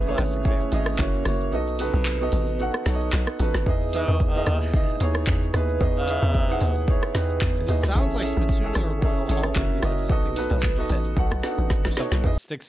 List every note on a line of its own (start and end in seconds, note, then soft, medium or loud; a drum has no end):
0.00 0.15 A1 loud
0.00 0.05 A3 loud
0.00 0.06 C#4 medium
0.00 0.07 E4 medium
0.00 0.08 G#4 medium
0.00 1.00 B4 loud
0.00 0.08 C#5 loud
0.05 0.37 A3 medium
0.05 0.38 C#4 medium
0.05 0.38 E4 medium
0.05 0.39 G#4 medium
0.05 0.39 C#5 loud
0.05 shaker soft
0.18 0.56 G#1 medium
0.18 cross-stick medium
0.18 open hi-hat medium
0.18 shaker medium
0.33 shaker medium
0.44 0.67 A3 medium
0.44 0.67 C#4 medium
0.44 0.67 E4 medium
0.44 0.68 G#4 medium
0.44 0.68 C#5 loud
0.44 kick loud
0.44 shaker medium
0.60 shaker medium
0.71 0.96 G#1 loud
0.71 0.98 A3 loud
0.71 0.97 C#4 medium
0.71 0.98 E4 medium
0.71 0.99 G#4 medium
0.71 1.00 D#5 loud
0.71 open hi-hat medium
0.71 shaker loud
0.86 cross-stick loud
0.86 shaker medium
0.98 1.23 F#1 loud
0.98 1.20 A#3 loud
0.98 1.21 C#4 medium
0.98 1.21 E4 medium
0.98 1.21 F#4 medium
0.98 1.22 C#5 loud
0.98 kick loud
0.98 clap medium
0.98 shaker medium
1.14 shaker medium
1.25 1.53 F#1 medium
1.25 1.47 A#3 medium
1.25 1.47 C#4 medium
1.25 1.48 E4 medium
1.25 1.48 F#4 medium
1.25 1.49 C#5 loud
1.25 cross-stick loud
1.25 open hi-hat medium
1.25 shaker medium
1.40 shaker medium
1.51 1.90 B1 loud
1.51 1.74 B3 loud
1.51 1.74 D#4 medium
1.51 1.74 F#4 medium
1.51 1.75 A4 medium
1.51 1.75 D#5 loud
1.51 shaker medium
1.67 shaker medium
1.78 2.11 B3 medium
1.78 2.12 D#4 medium
1.78 2.12 F#4 medium
1.78 2.12 A4 medium
1.78 2.13 B4 loud
1.78 open hi-hat medium
1.78 shaker loud
1.93 2.29 B1 loud
1.93 shaker medium
2.05 clap loud
2.05 shaker medium
2.20 2.52 B3 medium
2.20 2.52 D#4 medium
2.20 2.53 F#4 medium
2.20 2.53 A4 medium
2.20 2.53 D#5 loud
2.20 shaker soft
2.32 2.70 A1 medium
2.32 open hi-hat medium
2.32 shaker medium
2.47 shaker medium
2.59 2.81 B3 medium
2.59 2.81 D#4 medium
2.59 2.82 F#4 medium
2.59 2.82 A4 medium
2.59 2.82 F#5 loud
2.59 shaker medium
2.74 cross-stick loud
2.74 shaker medium
2.85 3.10 B1 loud
2.85 3.30 B3 medium
2.85 3.30 D#4 medium
2.85 3.30 F#4 medium
2.85 3.31 A4 medium
2.85 2.94 C#5 medium
2.85 snare medium
2.85 open hi-hat medium
2.85 shaker loud
2.95 3.34 D#5 loud
3.00 shaker medium
3.13 3.26 B1 loud
3.13 snare medium
3.13 clap medium
3.13 shaker medium
3.27 cross-stick loud
3.27 shaker medium
3.39 3.53 A1 loud
3.39 3.61 B3 medium
3.39 3.62 D#4 medium
3.39 3.62 F#4 medium
3.39 3.62 A4 medium
3.39 3.63 B4 loud
3.39 open hi-hat medium
3.39 shaker medium
3.54 3.65 G#1 medium
3.54 cross-stick loud
3.54 snare medium
3.54 shaker medium
3.66 4.04 E2 loud
3.66 3.88 B3 loud
3.66 3.89 D#4 medium
3.66 3.89 E4 medium
3.66 3.89 G#4 medium
3.66 3.90 D#5 loud
3.66 kick loud
3.66 shaker medium
3.81 shaker medium
3.93 4.26 B3 medium
3.93 4.26 D#4 medium
3.93 4.26 E4 medium
3.93 4.27 G#4 medium
3.93 4.27 D#5 loud
3.93 open hi-hat medium
3.93 shaker loud
4.08 4.43 E2 loud
4.08 shaker medium
4.20 kick loud
4.20 shaker medium
4.34 4.66 B3 medium
4.34 4.67 D#4 medium
4.34 4.67 E4 medium
4.34 4.67 G#4 medium
4.34 4.68 D#5 loud
4.34 shaker soft
4.46 4.84 D#2 medium
4.46 cross-stick medium
4.46 open hi-hat medium
4.46 shaker medium
4.61 shaker medium
4.73 4.95 B3 medium
4.73 4.96 D#4 medium
4.73 4.96 E4 medium
4.73 4.96 G#4 medium
4.73 4.97 D#5 loud
4.73 kick loud
4.73 shaker medium
4.88 shaker medium
5.00 5.25 D#2 medium
5.00 5.44 B3 medium
5.00 5.44 D#4 medium
5.00 5.45 E4 medium
5.00 5.45 G#4 medium
5.00 5.46 C#5 loud
5.00 open hi-hat medium
5.00 shaker loud
5.15 cross-stick loud
5.15 shaker medium
5.27 5.51 E2 loud
5.27 kick loud
5.27 clap medium
5.27 shaker medium
5.43 shaker medium
5.53 5.78 D#2 loud
5.53 5.76 B3 medium
5.53 5.76 D#4 medium
5.53 5.76 E4 medium
5.53 5.77 G#4 medium
5.53 5.77 B4 loud
5.53 cross-stick medium
5.53 open hi-hat medium
5.53 shaker loud
5.69 shaker medium
5.80 6.18 E2 loud
5.80 6.02 B3 medium
5.80 6.03 D#4 medium
5.80 6.03 E4 medium
5.80 6.04 G#4 medium
5.80 6.04 D#5 loud
5.80 kick loud
5.80 shaker medium
5.96 shaker medium
6.07 6.40 B3 medium
6.07 6.41 E4 medium
6.07 6.41 G#4 medium
6.07 6.40 D#5 medium
6.07 6.42 E5 loud
6.07 open hi-hat medium
6.07 shaker loud
6.22 6.57 E2 loud
6.22 shaker medium
6.34 kick loud
6.34 shaker medium
6.48 6.80 B3 medium
6.48 6.81 D#4 medium
6.48 6.81 E4 medium
6.48 6.81 G#4 medium
6.48 6.82 F#5 loud
6.48 shaker soft
6.61 6.99 D#2 medium
6.61 open hi-hat medium
6.61 shaker medium
6.75 shaker medium
6.87 7.09 B3 medium
6.87 7.10 D#4 medium
6.87 7.10 E4 medium
6.87 7.11 G#4 medium
6.87 7.11 C#5 loud
6.87 kick loud
6.87 shaker medium
7.03 cross-stick loud
7.03 shaker medium
7.14 7.39 E2 medium
7.14 7.58 B3 loud
7.14 7.59 D#4 medium
7.14 7.59 E4 medium
7.14 7.22 G4 medium
7.14 7.60 B4 loud
7.14 snare medium
7.14 open hi-hat medium
7.14 shaker loud
7.22 7.62 G#4 medium
7.29 shaker medium
7.41 7.66 E2 loud
7.41 kick loud
7.41 snare medium
7.41 clap medium
7.41 shaker medium
7.57 shaker medium
7.67 7.82 D#2 medium
7.67 7.90 B3 medium
7.67 7.90 D#4 medium
7.67 7.91 E4 medium
7.67 7.91 G#4 medium
7.67 7.91 D#5 loud
7.67 open hi-hat medium
7.67 shaker medium
7.83 7.94 C#2 loud
7.83 cross-stick loud
7.83 snare medium
7.83 shaker medium
7.95 8.33 A1 loud
7.95 8.17 C#4 loud
7.95 8.17 E4 medium
7.95 8.18 G#4 medium
7.95 8.18 A4 medium
7.95 8.18 E5 loud
7.95 kick loud
7.95 shaker medium
8.10 shaker medium
8.21 8.54 C#4 loud
8.21 8.55 E4 medium
8.21 8.55 G#4 medium
8.21 8.55 A4 medium
8.21 8.56 E5 loud
8.21 open hi-hat medium
8.21 shaker loud
8.37 8.72 A1 loud
8.37 shaker medium
8.49 kick loud
8.49 shaker medium
8.63 8.95 C#4 medium
8.63 8.95 E4 medium
8.63 8.95 G#4 medium
8.63 8.96 A4 medium
8.63 8.96 E5 loud
8.63 shaker medium
8.75 9.13 G#1 medium
8.75 cross-stick medium
8.75 open hi-hat medium
8.75 shaker medium
8.90 shaker medium
9.02 9.24 C#4 medium
9.02 9.24 E4 medium
9.02 9.25 G#4 medium
9.02 9.25 A4 medium
9.02 9.25 E5 loud
9.02 kick loud
9.02 shaker medium
9.17 shaker medium
9.28 9.53 G#1 loud
9.28 9.53 C#4 medium
9.28 9.54 E4 medium
9.28 9.56 G#4 medium
9.28 9.57 A4 medium
9.28 9.57 C#5 loud
9.28 open hi-hat medium
9.28 shaker loud
9.43 cross-stick loud
9.43 shaker medium
9.55 9.80 F#1 loud
9.55 9.77 C#4 loud
9.55 9.78 E4 medium
9.55 9.78 F#4 medium
9.55 9.78 A#4 medium
9.55 9.79 E5 loud
9.55 kick medium
9.55 clap medium
9.55 shaker medium
9.71 shaker medium
9.82 10.11 F#1 loud
9.82 10.04 C#4 medium
9.82 10.05 E4 medium
9.82 10.05 F#4 medium
9.82 10.05 A#4 medium
9.82 10.06 D#5 loud
9.82 cross-stick loud
9.82 open hi-hat medium
9.82 shaker medium
9.98 shaker medium
10.09 10.47 B1 loud
10.09 10.31 B3 medium
10.09 10.31 D#4 medium
10.09 10.32 F#4 medium
10.09 10.32 A4 medium
10.09 10.33 D#5 loud
10.09 kick loud
10.09 shaker medium
10.24 shaker medium
10.35 10.68 B3 loud
10.35 10.69 D#4 medium
10.35 10.69 F#4 medium
10.35 10.70 A4 medium
10.35 10.70 B4 loud
10.35 open hi-hat medium
10.35 shaker loud
10.51 10.86 B1 loud
10.51 shaker medium
10.63 kick loud
10.63 clap loud
10.63 shaker medium
10.77 11.09 B3 medium
10.77 11.09 D#4 medium
10.77 11.10 F#4 medium
10.77 11.10 A4 medium
10.77 11.10 D#5 loud
10.77 shaker soft
10.89 11.14 A1 loud
10.89 open hi-hat medium
10.89 shaker medium
11.04 shaker medium
11.16 11.30 B1 loud
11.16 11.38 B3 medium
11.16 11.38 D#4 medium
11.16 11.39 F#4 medium
11.16 11.39 A4 medium
11.16 11.39 F#5 loud
11.16 kick loud
11.16 shaker medium
11.31 11.42 B1 medium
11.31 cross-stick loud
11.31 shaker medium
11.43 11.87 B3 medium
11.43 11.50 D4 medium
11.43 11.88 F#4 medium
11.43 11.88 A4 medium
11.43 11.88 F#5 loud
11.43 snare medium
11.43 open hi-hat medium
11.43 shaker loud
11.50 11.90 D#4 medium
11.58 11.69 A1 medium
11.58 shaker medium
11.70 11.83 G#1 medium
11.70 kick loud
11.70 snare medium
11.70 shaker medium
11.85 11.96 A1 medium
11.85 snare medium
11.85 shaker medium
11.96 12.19 B3 medium
11.96 12.19 D#4 medium
11.96 12.19 F#4 medium
11.96 12.20 A4 medium
11.96 12.20 C#5 medium
11.96 snare loud
11.96 open hi-hat medium
11.96 shaker medium
12.11 12.22 B1 loud
12.11 snare loud
12.11 shaker medium
12.23 12.38 E2 loud
12.23 12.38 B3 medium
12.23 12.38 D#4 medium
12.23 12.38 E4 medium
12.23 12.38 G#4 medium
12.23 12.38 D#5 loud
12.23 kick loud
12.23 shaker medium